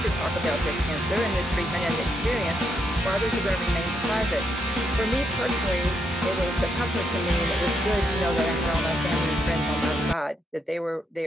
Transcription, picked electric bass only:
X:1
M:4/4
L:1/8
Q:1/4=166
K:Cdor
V:1 name="Picked electric bass" clef=bass
F,,, F,,, F,,,2 F,,, E,, F,,, F,,, | G,,, G,,, G,,,2 G,,, F,, G,,, C,, | B,,, B,,, B,,,2 B,,, G,, B,,, C,, | C,, C,, C,,2 C,, B,, C,, C,, |
F,,, F,,, F,,,2 F,,, E,, F,,, F,,, | C,, C,, C,, C,, C,, C,, C,, ^C,, | D,, D,, D,, D,, D,, D,, D,, D,, |]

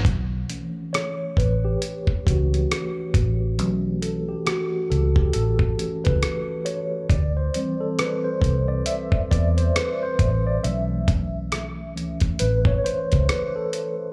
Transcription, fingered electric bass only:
X:1
M:4/4
L:1/16
Q:"Swing 16ths" 1/4=68
K:Dmix
V:1 name="Fingered electric bass" clef=bass
B,,,2 z4 A,,,2 z2 ^C,,2 z2 A,,,2 | B,,,4 z2 ^C,,2 A,,,2 z C,, z4 | D,,2 z4 C,,2 z2 E,,2 z2 A,,,2 | B,,,6 ^C,,2 A,,,2 z C,, z4 |]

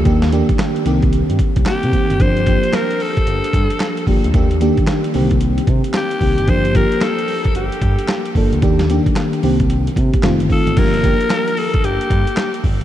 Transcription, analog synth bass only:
X:1
M:4/4
L:1/16
Q:"Swing 16ths" 1/4=112
K:Gm
V:1 name="Analog synth bass" clef=bass
E,,3 z3 C,,3 G,, z C,, z C, z ^F,,, | G,,,3 z4 z G,,, z G,, z3 G,,, D,, | E,,3 z3 C,,4 C, z3 C,, ^F,,, | G,,,3 z4 z G,,, z G,, z3 G,,, D,, |
E,,3 z3 C,,4 C, z F,,, G,,, z A,,, | G,,,3 z4 z G,,, z G,, z3 G,,, D,, |]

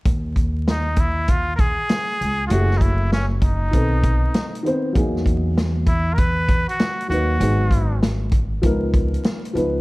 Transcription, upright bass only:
X:1
M:4/4
L:1/16
Q:"Swing 16ths" 1/4=98
K:Db
V:1 name="Upright bass" clef=bass
E,,8- E,,3 z3 D,,2 | G,,,8 =B,,,4 z4 | =E,,8- E,,3 z3 ^D,,2 | A,,,8 D,,4 z2 D,,2 |]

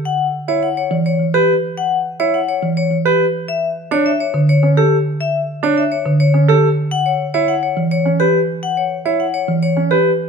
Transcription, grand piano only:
X:1
M:3/4
L:1/16
Q:1/4=105
K:Edor
V:1 name="Grand piano"
z3 E z4 z B z2 | z3 E z4 z B z2 | z3 D z4 C A z2 | z3 D z4 C A z2 |
z3 E z4 C B z2 | z3 E z4 C B z2 |]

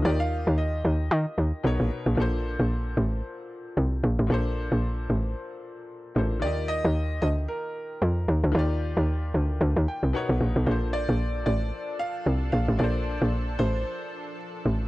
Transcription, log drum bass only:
X:1
M:4/4
L:1/16
Q:"Swing 16ths" 1/4=113
K:Bb
V:1 name="Log drum bass" clef=bass
E,,3 E,,3 E,,2 E, z E,, z =B,,, ^A,,, z A,,, | B,,,3 B,,,3 A,,,2 z4 C,,2 B,,, A,,, | B,,,3 B,,,3 A,,,2 z6 A,,,2 | E,,3 E,,3 D,,2 z4 F,,2 E,, D,, |
E,,3 E,,3 D,,2 D,, E,, z C,, z =B,,, ^A,,, B,,, | B,,,3 B,,,3 A,,,2 z4 C,,2 B,,, A,,, | B,,,3 B,,,3 A,,,2 z6 A,,,2 |]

